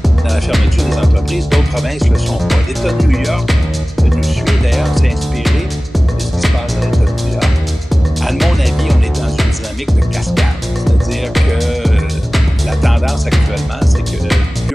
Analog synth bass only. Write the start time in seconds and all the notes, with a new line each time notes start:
0.05 D#2
0.43 A#1
0.78 D2
1.16 D2
1.52 D2
2.01 A#1
2.40 F2
2.75 A#1
3.13 A#1
3.49 D#2
3.98 D#2
4.36 A#1
4.72 D2
5.10 D2
5.46 D2
5.95 A#1
6.33 F2
6.68 A#1
7.07 A#1
7.42 D#2
7.91 D#2
8.29 A#1
8.65 D2
9.03 D2
9.39 D1
9.88 A#1
10.27 F2
10.62 A#1
11.00 A#1
11.36 D#2
11.85 D#2
12.23 A#1
12.59 D2
12.97 D2
13.32 D2
13.82 A#1
14.20 F2
14.55 A#1